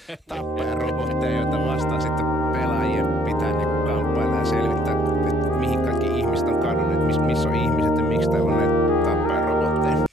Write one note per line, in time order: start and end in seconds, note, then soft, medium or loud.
0.29 6.09 D#2 soft
0.29 2.56 D#3 soft
0.29 1.07 D#4 soft
0.29 1.01 G4 soft
0.29 1.82 C5 soft
1.05 1.44 C4 soft
1.05 1.79 G4 soft
1.43 1.82 D4 soft
1.80 2.18 D#4 soft
1.80 3.31 G4 soft
1.80 3.29 A#4 soft
2.18 2.57 D#4 soft
2.55 3.30 F3 soft
2.55 2.94 C4 soft
2.92 3.32 D4 soft
3.29 3.67 D#3 soft
3.29 4.05 D#4 soft
3.29 4.05 G#4 soft
3.29 4.04 C5 soft
3.66 4.76 D3 soft
4.03 4.40 C4 soft
4.03 5.51 G4 soft
4.03 4.79 A#4 soft
4.41 4.79 F4 soft
4.76 6.22 C3 soft
4.76 5.15 D#4 soft
4.76 5.50 G#4 soft
5.14 5.51 D4 soft
5.50 5.89 C4 soft
5.50 6.23 G#4 soft
5.50 6.26 G#4 soft
5.88 6.72 F4 soft
6.24 8.94 D#2 soft
6.24 6.64 D#3 soft
6.24 7.46 G4 soft
6.24 8.17 A#4 soft
6.62 7.01 F3 soft
6.99 7.47 D#3 soft
6.99 7.34 D#4 soft
7.37 8.52 D#4 soft
7.73 8.09 D#3 soft
7.73 8.45 A#4 soft
8.11 8.51 F3 medium
8.49 9.25 D#3 soft
8.49 9.25 F4 medium
8.49 8.85 G4 medium
8.49 9.26 A#4 soft
8.88 9.27 G#4 medium
9.25 10.06 D#2 medium
9.25 10.01 D#3 medium
9.25 10.06 D#4 medium
9.25 9.60 G4 medium
9.25 10.06 A#4 soft
9.61 10.00 G4 medium
9.99 10.06 F3 soft
9.99 10.06 A#4 soft